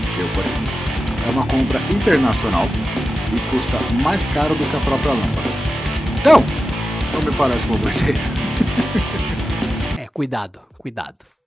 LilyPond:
<<
  \new Staff \with { instrumentName = "Distorted electric guitar" } { \clef bass \time 4/4 \key d \minor \tempo 4 = 144 <a, e a>8. <d, a, d>8 <d, a,>16 <f, c f>8 <d, a,>16 <d, a,>16 <d, a,>16 <e, b,>16 <d, a,>8 <d, a,>16 <d, a,>16 | <d, a, d>8 <d, a,>16 <g, d g>8. <d, a, d>8 <d a>16 <d, a,>16 <d, a,>16 <a, e>16 <d, a,>16 <d, a,>16 <g, d>16 <d, a,>16 | <a, e a>8. <d, a, d>8 <d, a,>16 <f, c f>8 <c g>16 <f, c>16 <e, b, e>8 <g, d g>8 <d, a, d>8 | <d, a, d>8 <d, a,>16 <g, d g>8. <d, a, d>8 <d a>16 <d, a,>16 <d, a,>16 <a, e>16 <d, a,>16 <d, a,>16 <g, d>16 <d, a,>16 |
<a, e a>8. <d, a, d>8 <d, a,>16 <f, c f>8 <d, a,>16 <d, a,>16 <d, a,>16 <e, b,>16 <d, a,>8 <d, a,>16 <d, a,>16 | <d, a, d>8 <d, a,>16 <g, d g>8. <d, a, d>8 <d a>16 <d, a,>16 <d, a,>16 <a, e>16 <d, a,>16 <d, a,>16 <g, d>16 <d, a,>16 | }
  \new Staff \with { instrumentName = "Picked electric bass" } { \clef bass \time 4/4 \key d \minor a,,8. d,,8 d,,16 f,,8 d,,16 d,,16 d,,16 e,,16 d,,8 d,,16 d,,16 | d,,8 d,,16 g,,8. d,,8 d,16 d,,16 d,,16 a,,16 d,,16 d,,16 g,,16 d,,16 | a,,8. d,,8 d,,16 f,,8 c,16 f,,16 e,,8 g,,8 d,,8 | d,,8 d,,16 g,,8. d,,8 d,16 d,,16 d,,16 a,,16 d,,16 d,,16 g,,16 d,,16 |
a,,8. d,,8 d,,16 f,,8 d,,16 d,,16 d,,16 e,,16 d,,8 d,,16 d,,16 | d,,8 d,,16 g,,8. d,,8 d,16 d,,16 d,,16 a,,16 d,,16 d,,16 g,,16 d,,16 | }
  \new DrumStaff \with { instrumentName = "Drums" } \drummode { \time 4/4 <bd cymr>8 cymr16 bd16 <cymr sn>16 bd16 <bd cymr>8 <bd cymr>16 bd16 <bd cymr>16 bd16 <cymr sn>8 <bd cymr>16 bd16 | <bd cymr>8 <bd cymr>16 bd16 <cymr sn>8 <bd cymr>8 <bd cymr>16 bd16 <bd cymr>16 bd16 <cymr sn>16 bd16 <bd cymr>16 bd16 | <bd cymr>8 cymr16 bd16 <cymr sn>16 bd16 <bd cymr>8 <bd cymr>16 bd16 <bd cymr>8 <cymr sn>8 <bd cymr>8 | <cymc bd>8 <bd cymr>16 bd16 <cymr sn>8 <bd cymr>8 <bd cymr>16 bd16 <bd cymr>16 bd16 <cymr sn>16 bd16 <bd cymr>16 bd16 |
<bd cymr>8 cymr16 bd16 <cymr sn>16 bd16 <bd cymr>8 <bd cymr>16 bd16 <bd cymr>16 bd16 <cymr sn>8 <bd cymr>16 bd16 | <bd cymr>8 <bd cymr>16 bd16 <cymr sn>8 <bd cymr>8 <bd cymr>16 bd16 <bd cymr>16 bd16 <cymr sn>16 bd16 <bd cymr>16 bd16 | }
>>